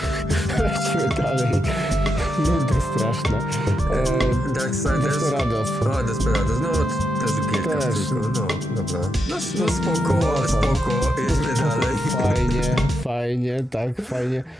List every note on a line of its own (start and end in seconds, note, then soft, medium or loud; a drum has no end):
0.00 0.56 D3 medium
0.00 0.53 E3 medium
0.00 0.30 G3 loud
0.00 0.53 A3 medium
0.00 0.90 A3 medium
0.00 0.53 C4 medium
0.00 0.99 C4 medium
0.00 0.19 D4 medium
0.00 4.82 G4 medium
0.00 0.30 E5 loud
0.00 kick loud
0.00 cabasa soft
0.19 1.53 D4 medium
0.19 cabasa soft
0.30 0.40 E2 medium
0.30 0.44 G3 medium
0.30 cabasa medium
0.45 0.62 G3 loud
0.45 udu medium
0.45 cabasa soft
0.57 0.67 G1 medium
0.57 1.10 D3 medium
0.57 4.82 F3 medium
0.57 2.70 D4 medium
0.57 1.07 F5 loud
0.57 kick loud
0.57 cabasa soft
0.72 1.16 G3 medium
0.72 cabasa soft
0.84 1.32 A#3 medium
0.84 cabasa medium
0.99 2.33 C4 medium
0.99 cabasa soft
1.11 1.90 D3 medium
1.11 1.59 F5 loud
1.11 kick loud
1.11 cross-stick medium
1.11 cabasa soft
1.26 2.24 A3 medium
1.26 cabasa soft
1.38 1.64 G3 medium
1.38 cabasa medium
1.53 1.60 G2 loud
1.53 2.86 D4 medium
1.53 cabasa soft
1.59 1.66 F5 medium
1.64 1.78 G3 medium
1.64 2.20 E5 loud
1.64 kick loud
1.64 cabasa soft
1.79 1.96 G3 loud
1.79 cabasa soft
1.91 2.19 G1 loud
1.91 2.44 D3 medium
1.91 cabasa medium
2.06 2.50 G3 medium
2.06 cross-stick medium
2.06 cabasa soft
2.18 2.27 F1 medium
2.18 2.65 A#3 medium
2.18 2.73 D5 loud
2.18 kick loud
2.18 cabasa soft
2.33 3.66 C4 medium
2.33 cabasa soft
2.44 2.54 C2 medium
2.44 3.24 D3 medium
2.44 udu medium
2.44 cabasa medium
2.59 3.58 A3 medium
2.59 cabasa soft
2.71 2.81 G1 medium
2.71 2.97 G3 medium
2.71 4.84 E4 medium
2.71 3.25 C5 loud
2.71 kick medium
2.71 udu medium
2.71 cabasa soft
2.86 4.20 D4 medium
2.86 cabasa soft
2.98 3.12 G3 medium
2.98 cabasa medium
3.13 3.30 G3 medium
3.13 cabasa soft
3.25 3.77 D3 medium
3.25 3.81 A#4 medium
3.25 kick loud
3.25 cross-stick medium
3.25 cabasa soft
3.40 3.84 G3 medium
3.40 cabasa soft
3.52 3.99 A#3 medium
3.52 cabasa medium
3.67 3.75 G2 loud
3.67 5.00 C4 medium
3.67 cabasa soft
3.78 4.12 D1 medium
3.78 4.58 D3 medium
3.78 4.08 D5 medium
3.78 kick loud
3.78 cabasa soft
3.93 4.85 A3 medium
3.93 cabasa soft
4.05 4.31 G3 medium
4.05 4.59 C5 medium
4.05 cabasa medium
4.20 4.28 G1 medium
4.20 5.54 D4 medium
4.20 cross-stick medium
4.20 cabasa soft
4.32 4.46 G3 loud
4.32 kick loud
4.32 cabasa soft
4.47 4.64 G3 loud
4.47 cabasa soft
4.59 4.91 D3 medium
4.59 cabasa medium
4.74 4.91 G3 medium
4.74 udu medium
4.74 cabasa soft
4.85 4.95 A1 medium
4.85 9.10 E3 medium
4.85 9.10 A3 medium
4.85 5.27 A3 medium
4.85 9.10 C4 medium
4.85 6.98 G4 medium
4.85 5.30 D5 loud
4.85 kick loud
4.85 cabasa soft
5.01 6.34 C4 medium
5.01 cabasa soft
5.13 5.92 D3 medium
5.13 cabasa medium
5.28 6.19 A3 medium
5.28 cabasa soft
5.34 5.41 E5 medium
5.39 5.65 G3 medium
5.39 5.87 D5 loud
5.39 kick loud
5.39 cross-stick medium
5.39 cabasa soft
5.55 6.88 D4 medium
5.55 cabasa soft
5.66 5.80 G3 medium
5.66 cabasa medium
5.81 5.89 A2 loud
5.81 5.98 G3 loud
5.81 cabasa soft
5.87 5.95 D5 medium
5.93 6.45 D3 medium
5.93 8.61 C5 loud
5.93 kick loud
5.93 cabasa soft
6.08 6.52 G3 medium
6.08 cabasa soft
6.19 6.48 A1 loud
6.19 6.61 A3 medium
6.19 cabasa medium
6.34 7.68 C4 medium
6.34 cross-stick medium
6.34 cabasa soft
6.46 6.56 G1 medium
6.46 7.25 D3 medium
6.46 kick medium
6.46 cabasa soft
6.61 7.53 A3 medium
6.61 cabasa soft
6.73 6.83 D2 medium
6.73 6.99 G3 medium
6.73 udu medium
6.73 cabasa medium
6.88 8.21 D4 medium
6.88 cabasa soft
6.99 7.13 G3 medium
6.99 9.12 A4 medium
6.99 udu medium
6.99 cabasa soft
7.15 7.32 G3 loud
7.15 cabasa soft
7.26 7.79 D3 medium
7.26 cabasa medium
7.41 7.86 G3 medium
7.41 cabasa soft
7.53 7.95 A3 medium
7.53 cross-stick medium
7.53 cabasa soft
7.68 10.10 C4 medium
7.68 cabasa soft
7.80 9.19 D3 medium
7.80 cabasa medium
7.95 8.87 A3 medium
7.95 cabasa soft
8.07 8.33 G3 medium
8.07 cabasa soft
8.22 9.02 D4 medium
8.22 cabasa soft
8.34 9.13 G3 medium
8.34 cabasa medium
8.49 8.75 E4 loud
8.49 cross-stick medium
8.49 cabasa soft
8.61 10.96 G4 medium
8.61 cabasa soft
8.76 11.37 E4 medium
8.76 cabasa soft
8.88 10.01 A3 medium
8.88 cabasa medium
9.03 9.29 D4 medium
9.03 udu medium
9.03 cabasa soft
9.14 9.24 G1 medium
9.14 9.40 G3 medium
9.14 kick loud
9.14 open hi-hat medium
9.14 crash loud
9.14 cabasa soft
9.29 10.63 D4 medium
9.29 open hi-hat soft
9.29 cabasa soft
9.41 9.55 G3 medium
9.41 cabasa medium
9.56 9.73 G3 medium
9.56 cabasa soft
9.68 10.21 D3 medium
9.68 10.24 A#4 loud
9.68 kick loud
9.68 cross-stick medium
9.68 open hi-hat medium
9.68 cabasa soft
9.83 10.27 G3 medium
9.83 open hi-hat soft
9.83 cabasa soft
9.95 10.43 A#3 medium
9.95 cabasa medium
10.09 10.17 G2 loud
10.09 11.43 C4 medium
10.09 cabasa soft
10.21 11.00 D3 medium
10.21 10.75 D5 loud
10.21 kick loud
10.21 open hi-hat medium
10.21 cabasa soft
10.36 11.34 A3 medium
10.36 open hi-hat soft
10.36 cabasa soft
10.48 10.76 G1 loud
10.48 10.74 G3 medium
10.48 cabasa medium
10.63 11.97 D4 medium
10.63 cross-stick medium
10.63 open hi-hat soft
10.63 cabasa soft
10.75 10.85 F1 medium
10.75 10.89 G3 loud
10.75 11.30 C5 loud
10.75 kick loud
10.75 open hi-hat medium
10.75 cabasa soft
10.90 11.07 G3 loud
10.90 open hi-hat soft
10.90 cabasa soft
11.02 11.12 C2 medium
11.02 11.54 D3 medium
11.02 cabasa medium
11.17 11.61 G3 medium
11.17 cabasa soft
11.28 11.38 G1 loud
11.28 11.76 A#3 medium
11.28 13.03 A#4 loud
11.28 kick loud
11.28 open hi-hat medium
11.28 cabasa soft
11.44 12.77 C4 medium
11.44 open hi-hat soft
11.44 cabasa soft
11.55 12.34 D3 medium
11.55 cabasa medium
11.70 12.69 A3 medium
11.70 cabasa soft
11.82 kick loud
11.82 cross-stick medium
11.82 open hi-hat medium
11.82 cabasa soft
11.97 13.03 D4 medium
11.97 open hi-hat soft
11.97 cabasa soft
12.09 12.22 G3 loud
12.09 cabasa medium
12.24 12.32 G2 loud
12.24 12.41 G3 loud
12.24 cabasa soft
12.35 12.69 D1 medium
12.35 12.88 D3 medium
12.35 kick loud
12.35 open hi-hat medium
12.35 cabasa soft
12.51 12.94 G3 medium
12.51 open hi-hat soft
12.51 cabasa soft
12.62 13.03 A#3 medium
12.62 cabasa medium
12.78 12.85 G1 medium
12.78 13.03 C4 medium
12.78 cross-stick medium
12.78 open hi-hat soft
12.78 cabasa soft
12.89 13.03 D3 medium
12.89 kick loud
12.89 open hi-hat medium
12.89 cabasa soft